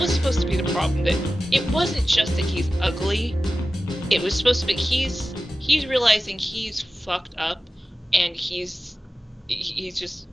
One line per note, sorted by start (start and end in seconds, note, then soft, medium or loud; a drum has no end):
0.00 0.10 G3 medium
0.00 0.11 C#4 medium
0.00 0.11 F4 medium
0.00 0.11 C5 medium
0.08 0.33 D#2 medium
0.08 snare medium
0.08 closed hi-hat medium
0.23 0.44 F3 medium
0.23 0.44 A#3 medium
0.23 0.45 D#4 medium
0.23 0.44 A#4 medium
0.23 closed hi-hat medium
0.36 0.46 F3 medium
0.36 0.50 C#4 soft
0.36 0.51 F4 medium
0.36 0.51 C5 medium
0.36 kick medium
0.36 high conga medium
0.51 0.65 A#1 medium
0.51 0.69 G3 medium
0.51 0.69 C#4 medium
0.51 0.70 F4 medium
0.51 0.70 C5 medium
0.51 kick medium
0.51 closed hi-hat medium
0.51 low conga medium
0.66 0.84 F3 medium
0.66 snare medium
0.81 1.07 C#2 medium
0.81 1.25 F3 medium
0.81 1.24 A#3 medium
0.81 1.24 D#4 medium
0.81 1.25 F4 loud
0.81 closed hi-hat medium
0.95 1.09 C#4 soft
0.95 1.10 F4 soft
0.95 1.10 C5 medium
1.10 1.28 G3 medium
1.10 1.28 C#4 medium
1.10 1.28 F4 medium
1.10 1.29 C5 medium
1.10 kick medium
1.10 snare medium
1.10 closed hi-hat medium
1.10 high conga medium
1.10 low conga medium
1.25 1.38 G2 medium
1.25 1.42 D#3 medium
1.25 closed hi-hat medium
1.39 closed hi-hat medium
1.39 high conga medium
1.53 1.83 D#3 medium
1.53 1.68 C#4 soft
1.53 1.69 C5 medium
1.53 muted clean electric guitar stroke medium
1.53 snare medium
1.53 high conga medium
1.68 1.86 C3 medium
1.68 1.86 G3 medium
1.68 1.87 C#4 medium
1.68 1.87 F4 medium
1.68 1.87 C5 medium
1.68 kick medium
1.68 open hi-hat medium
1.68 high conga medium
1.68 low conga medium
1.83 2.09 G2 medium
1.83 snare medium
1.83 closed hi-hat medium
1.98 kick medium
1.98 closed hi-hat medium
2.12 2.30 D#3 medium
2.12 2.26 C#4 soft
2.12 2.26 F4 medium
2.12 2.26 C5 medium
2.12 muted fingered electric bass stroke soft
2.27 2.54 D#2 medium
2.27 2.45 G3 medium
2.27 2.45 C#4 medium
2.27 2.45 F4 medium
2.27 2.45 C5 medium
2.27 snare soft
2.27 closed hi-hat medium
2.27 high conga loud
2.27 low conga medium
2.42 2.50 F3 medium
2.42 snare medium
2.42 closed hi-hat medium
2.57 2.83 D#2 medium
2.57 2.74 C#3 medium
2.57 2.68 F3 medium
2.57 2.68 A#3 medium
2.57 2.68 D#4 medium
2.57 2.68 G4 medium
2.57 closed hi-hat medium
2.71 2.85 C#4 soft
2.71 2.86 F4 medium
2.71 2.86 C5 medium
2.71 kick medium
2.71 snare soft
2.85 3.04 C#4 medium
2.85 2.91 D#4 medium
2.85 3.04 F4 medium
2.85 2.91 G4 medium
2.85 3.04 C5 medium
2.85 muted clean electric guitar stroke medium
2.85 kick medium
2.85 open hi-hat medium
2.85 low conga medium
3.00 3.27 D#2 medium
3.00 3.44 F3 medium
3.00 3.44 A#3 medium
3.00 3.44 D#4 medium
3.00 3.44 G4 loud
3.00 snare medium
3.00 closed hi-hat medium
3.15 closed hi-hat medium
3.30 3.69 D#2 medium
3.30 3.44 C#4 soft
3.30 3.44 F4 medium
3.30 3.45 C5 medium
3.44 3.63 G3 medium
3.44 3.63 C#4 medium
3.44 3.63 F4 medium
3.44 3.63 C5 medium
3.44 kick medium
3.44 snare medium
3.44 closed hi-hat medium
3.44 high conga loud
3.44 low conga medium
3.59 3.77 C3 medium
3.73 3.87 G2 medium
3.73 closed hi-hat medium
3.73 high conga medium
3.88 3.97 C#3 medium
3.88 4.02 C#4 medium
3.88 4.03 C5 medium
3.88 muted fingered electric bass stroke soft
3.88 snare medium
3.88 high conga medium
4.02 4.11 D#3 medium
4.02 4.42 D#3 medium
4.02 4.21 G3 medium
4.02 4.21 C#4 medium
4.02 4.21 F4 medium
4.02 4.21 C5 medium
4.02 closed hi-hat medium
4.02 high conga medium
4.02 low conga medium
4.17 4.26 F3 medium
4.17 snare medium
4.17 closed hi-hat medium
4.31 4.49 D#3 medium
4.31 4.54 F3 medium
4.31 4.54 A#3 medium
4.31 4.55 D#4 medium
4.31 4.54 G4 loud
4.31 kick loud
4.31 closed hi-hat medium
4.47 4.61 D#2 medium
4.47 4.61 C#4 medium
4.47 4.61 F4 medium
4.47 4.62 C5 medium
4.61 4.79 G3 medium
4.61 4.80 C#4 medium
4.61 4.80 F4 medium
4.61 4.80 C5 medium
4.61 snare soft
4.61 closed hi-hat medium
4.61 high conga loud
4.76 5.03 D#2 medium
4.76 snare medium
4.76 closed hi-hat medium
4.90 5.13 F3 medium
4.90 5.13 A#3 medium
4.90 5.13 D#4 medium
4.90 5.13 G4 medium
4.90 closed hi-hat medium
5.05 5.14 F3 medium
5.05 5.19 C#4 soft
5.05 5.20 F4 medium
5.05 5.20 C5 medium
5.05 kick medium
5.05 snare soft
5.05 high conga medium
5.20 5.33 A#1 loud
5.20 5.29 D#3 medium
5.20 5.38 G3 medium
5.20 5.38 C#4 medium
5.20 5.38 F4 medium
5.20 5.39 C5 medium
5.20 kick medium
5.20 closed hi-hat medium
5.20 low conga medium
5.35 5.53 F3 medium
5.35 snare medium
5.49 5.76 C#2 loud
5.49 5.93 F3 medium
5.49 5.93 A#3 medium
5.49 5.93 D#4 medium
5.49 5.93 G4 loud
5.49 closed hi-hat medium
5.65 5.78 C#4 soft
5.65 5.78 F4 medium
5.65 5.79 C5 medium
5.78 5.97 G3 medium
5.78 5.97 C#4 medium
5.78 5.97 F4 medium
5.78 5.97 C5 medium
5.78 kick medium
5.78 snare medium
5.78 closed hi-hat medium
5.78 high conga medium
5.93 6.08 G2 medium
5.93 6.11 D#3 medium
5.93 closed hi-hat medium
6.08 closed hi-hat medium
6.08 high conga medium
6.23 6.54 D#3 medium
6.23 6.37 C#4 medium
6.23 6.38 F4 medium
6.23 snare medium
6.37 6.56 C3 medium
6.37 6.56 G3 medium
6.37 6.56 C#4 medium
6.37 6.56 F4 medium
6.37 kick medium
6.37 open hi-hat medium
6.37 high conga medium
6.37 low conga medium
6.52 6.79 G2 medium
6.52 snare medium
6.52 closed hi-hat medium
6.67 kick medium
6.67 closed hi-hat medium
6.82 7.00 D#3 medium
6.82 6.95 C#4 soft
6.82 6.96 F4 medium
6.82 6.96 C5 medium
6.82 muted fingered electric bass stroke soft
6.96 7.23 D#2 medium
6.96 7.14 G3 medium
6.96 7.14 C#4 medium
6.96 7.15 F4 medium
6.96 7.15 C5 medium
6.96 snare soft
6.96 closed hi-hat medium
6.96 high conga medium
6.96 low conga medium
7.11 7.20 F3 medium
7.11 snare medium
7.11 closed hi-hat medium
7.26 7.52 D#2 loud
7.26 7.37 F3 medium
7.26 7.37 A#3 medium
7.26 7.37 D#4 medium
7.26 7.37 G4 medium
7.26 snare soft
7.26 closed hi-hat medium
7.41 7.55 C#4 soft
7.41 7.55 F4 soft
7.41 7.56 C5 medium
7.41 kick medium
7.41 snare soft
7.55 7.73 G3 medium
7.55 7.73 C#4 medium
7.55 7.61 D#4 medium
7.55 7.74 F4 medium
7.55 7.61 G4 medium
7.55 7.74 C5 medium
7.55 kick medium
7.55 open hi-hat medium
7.55 low conga medium
7.70 7.96 D#2 medium
7.70 8.13 F3 medium
7.70 8.13 A#3 medium
7.70 8.13 D#4 medium
7.70 8.13 G4 loud
7.70 snare medium
7.70 closed hi-hat medium
7.84 closed hi-hat medium
7.99 8.38 D#2 medium
7.99 8.12 C#4 medium
7.99 8.13 F4 medium
7.99 8.13 C5 medium
7.99 snare soft
8.13 8.31 G3 medium
8.13 8.32 C#4 medium
8.13 8.32 F4 medium
8.13 8.32 C5 medium
8.13 kick medium
8.13 snare medium
8.13 closed hi-hat medium
8.13 high conga medium
8.13 low conga medium
8.29 8.47 C3 medium
8.29 snare soft
8.44 8.57 G2 medium
8.44 closed hi-hat medium
8.44 high conga medium
8.57 8.66 C#3 medium
8.57 8.72 C#4 medium
8.57 8.72 F4 medium
8.57 8.73 C5 medium
8.57 snare medium
8.73 8.82 D#3 medium
8.73 8.99 D#3 medium
8.73 8.91 G3 medium
8.73 8.91 C#4 medium
8.73 8.91 F4 medium
8.73 8.91 C5 medium
8.73 snare medium
8.73 high conga medium
8.73 low conga medium
8.88 8.97 F3 medium
8.88 snare medium